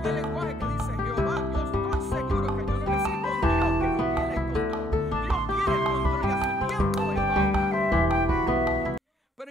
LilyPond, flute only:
\new Staff \with { instrumentName = "Flute" } { \time 12/8 \key g \major \tempo 4. = 107 r1. | r4. g''8 a''8 b''8 a''4 g''8 e''4 r8 | r4. a''8 c'''8 d'''8 c'''4 b''8 g''4 r8 | r8 a''8 g''4 g''8 e''4 g''8 b''8 e''4 r8 | }